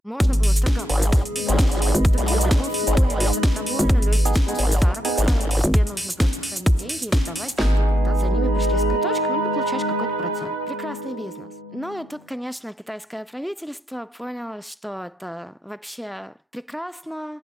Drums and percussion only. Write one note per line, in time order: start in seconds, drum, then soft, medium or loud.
0.20 kick loud
0.20 closed hi-hat medium
0.20 shaker medium
0.33 closed hi-hat medium
0.33 shaker soft
0.43 open hi-hat loud
0.56 closed hi-hat soft
0.56 shaker medium
0.66 kick loud
0.66 snare loud
0.66 closed hi-hat medium
0.66 shaker medium
0.79 closed hi-hat medium
0.79 shaker soft
0.89 open hi-hat medium
1.02 closed hi-hat soft
1.02 shaker medium
1.12 kick loud
1.12 closed hi-hat medium
1.12 shaker medium
1.25 closed hi-hat medium
1.25 shaker soft
1.36 open hi-hat loud
1.49 closed hi-hat soft
1.49 shaker medium
1.59 kick loud
1.59 snare loud
1.59 closed hi-hat medium
1.59 shaker medium
1.72 closed hi-hat medium
1.72 shaker soft
1.82 open hi-hat medium
1.95 closed hi-hat soft
1.95 shaker medium
2.05 kick loud
2.05 closed hi-hat medium
2.05 shaker medium
2.18 closed hi-hat medium
2.18 shaker soft
2.28 open hi-hat loud
2.41 closed hi-hat soft
2.41 shaker medium
2.51 kick loud
2.51 snare loud
2.51 closed hi-hat medium
2.51 shaker medium
2.64 closed hi-hat medium
2.64 shaker soft
2.74 open hi-hat medium
2.87 closed hi-hat soft
2.87 shaker medium
2.97 kick loud
2.97 closed hi-hat medium
2.97 shaker medium
3.10 closed hi-hat medium
3.10 shaker soft
3.20 open hi-hat loud
3.33 closed hi-hat soft
3.33 shaker medium
3.43 kick loud
3.43 snare loud
3.43 closed hi-hat medium
3.43 shaker medium
3.56 closed hi-hat medium
3.56 shaker soft
3.66 open hi-hat medium
3.79 closed hi-hat soft
3.79 shaker medium
3.89 kick loud
3.89 closed hi-hat medium
3.89 shaker medium
4.02 closed hi-hat medium
4.02 shaker soft
4.13 open hi-hat loud
4.25 closed hi-hat soft
4.25 shaker medium
4.36 kick loud
4.36 snare loud
4.36 closed hi-hat medium
4.36 shaker soft
4.48 closed hi-hat medium
4.48 shaker soft
4.59 open hi-hat loud
4.71 closed hi-hat soft
4.71 shaker medium
4.82 kick loud
4.82 closed hi-hat medium
4.82 shaker medium
4.94 closed hi-hat medium
4.94 shaker soft
5.05 open hi-hat loud
5.18 closed hi-hat soft
5.18 shaker medium
5.28 kick loud
5.28 snare loud
5.28 closed hi-hat medium
5.28 shaker medium
5.41 closed hi-hat medium
5.41 shaker soft
5.51 open hi-hat loud
5.64 closed hi-hat soft
5.64 shaker medium
5.74 kick loud
5.74 closed hi-hat medium
5.74 shaker medium
5.87 closed hi-hat medium
5.87 shaker soft
5.97 open hi-hat loud
6.10 closed hi-hat soft
6.10 shaker medium
6.20 kick loud
6.20 snare loud
6.20 closed hi-hat medium
6.20 shaker medium
6.33 closed hi-hat medium
6.33 shaker soft
6.43 open hi-hat medium
6.56 closed hi-hat soft
6.56 shaker medium
6.66 kick loud
6.66 closed hi-hat medium
6.66 shaker medium
6.79 closed hi-hat soft
6.79 shaker soft
6.89 open hi-hat loud
7.02 closed hi-hat soft
7.02 shaker medium
7.12 kick loud
7.12 snare loud
7.12 closed hi-hat medium
7.12 shaker medium
7.25 closed hi-hat soft
7.25 shaker soft
7.36 open hi-hat loud
7.48 closed hi-hat soft
7.48 shaker medium
7.59 snare loud